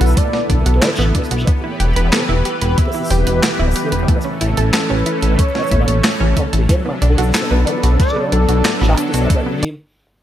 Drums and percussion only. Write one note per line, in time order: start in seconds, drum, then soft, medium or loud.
0.01 closed hi-hat medium
0.17 kick loud
0.17 closed hi-hat loud
0.33 snare soft
0.50 kick medium
0.50 closed hi-hat medium
0.66 closed hi-hat medium
0.82 snare loud
0.82 clap medium
0.82 closed hi-hat loud
1.15 kick medium
1.15 closed hi-hat medium
1.31 closed hi-hat medium
1.47 kick loud
1.47 closed hi-hat loud
1.80 closed hi-hat medium
1.96 closed hi-hat medium
2.13 snare loud
2.13 clap medium
2.13 closed hi-hat medium
2.45 closed hi-hat medium
2.62 closed hi-hat medium
2.78 kick loud
2.78 closed hi-hat loud
3.11 closed hi-hat medium
3.27 closed hi-hat medium
3.43 snare loud
3.43 clap medium
3.43 closed hi-hat medium
3.76 closed hi-hat medium
3.92 closed hi-hat medium
4.08 kick loud
4.08 closed hi-hat medium
4.41 closed hi-hat medium
4.57 closed hi-hat medium
4.74 snare loud
4.74 clap medium
4.74 closed hi-hat medium
5.06 closed hi-hat medium
5.22 closed hi-hat medium
5.39 kick loud
5.39 closed hi-hat medium
5.55 snare soft
5.71 kick medium
5.71 closed hi-hat medium
5.88 closed hi-hat medium
6.04 snare loud
6.04 clap medium
6.04 closed hi-hat medium
6.37 kick medium
6.37 closed hi-hat medium
6.53 closed hi-hat medium
6.69 kick loud
6.69 closed hi-hat medium
7.02 closed hi-hat medium
7.18 closed hi-hat medium
7.34 snare loud
7.34 clap medium
7.34 closed hi-hat medium
7.67 closed hi-hat medium
7.83 closed hi-hat medium
8.00 kick loud
8.00 closed hi-hat medium
8.32 closed hi-hat medium
8.49 closed hi-hat medium
8.65 snare loud
8.65 clap medium
8.65 closed hi-hat medium
8.98 closed hi-hat medium
9.14 closed hi-hat medium
9.30 kick loud
9.30 closed hi-hat medium